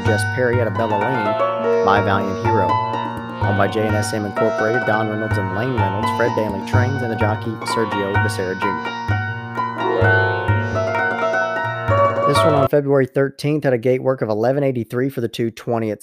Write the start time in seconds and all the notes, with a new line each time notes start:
Already playing: A#2 F3 A#3 A#5
0.05 F#5, tabla tin, tabla ge
0.47 A#2
0.53 tabla na, tabla ge
0.75 B5
0.79 A#5
0.90 A5
1.01 F3 F#5, tabla na
1.14 F5
1.25 E5
1.39 C#5
1.49 tabla tin
1.59 A#3
1.64 A#4
1.73 tabla na
1.96 A#5, tabla na, tabla ge
2.13 A#3
2.21 tabla te
2.45 A5, tabla na, tabla ge
2.69 A#2 B5, tabla te
2.93 A#5, tabla te
3.05 tabla te
3.17 tabla ke
3.24 F3
3.29 tabla te
3.41 F#5, tabla tin, tabla ge
3.49 F#5
3.56 F#5
3.63 F#5
3.68 F#5
3.77 A#3 F#5
3.83 F#5
3.89 F#5, tabla na, tabla ge
3.95 F#5
4.02 F#5
4.36 A#3 E5, tabla na
4.58 F#5
4.67 F#5
4.74 F#5
4.81 F#5, tabla tin
4.87 A#2 F#5
4.93 F#5
5.31 A#5, tabla na, tabla ge
5.43 F3
5.78 A5, tabla na, tabla ge
6.00 A#3 B5, tabla ge
6.26 A#5, tabla te
6.38 tabla te
6.49 tabla ke
6.55 A#3
6.61 tabla te
6.73 F#5, tabla tin, tabla ge
6.82 F#5
6.87 F#5
6.96 F#5
7.02 F#5
7.09 A#2 F#5
7.15 F#5
7.21 F#5, tabla na, tabla ge
7.29 F#5
7.34 F#5
7.45 tabla te
7.61 F3 C#6
7.67 B5, tabla na
7.91 A#5, tabla na
8.14 F#5, tabla na, tabla ge
8.19 A#3
8.62 B5, tabla na
8.73 A#3
8.85 A#5, tabla na
9.08 F#5, tabla na, tabla ge
9.27 A#2
9.55 B5, tabla na
9.76 E4 F4, tabla na
9.80 F3 F#4 A#5
9.86 A4 A#4
9.92 B4 C#5
9.98 E5 F5, tabla tin, tabla ge
10.02 F3 F#5
10.48 tabla na, tabla ge
10.55 A#3
10.72 E5, tabla ge
10.87 F5
10.95 F#5, tabla na
11.10 A#3 F5
11.19 E5, tabla na
11.33 F#5
11.42 tabla tin
11.56 A#5
11.63 A#2, tabla na
11.88 C#5, tabla na, tabla ge
11.97 C#5
12.05 C#5
12.10 C#5
12.16 F3 C#5
12.22 C#5
12.35 E5, tabla na, tabla ge
12.43 E5
12.49 E5
12.56 E5, tabla ge
12.63 E5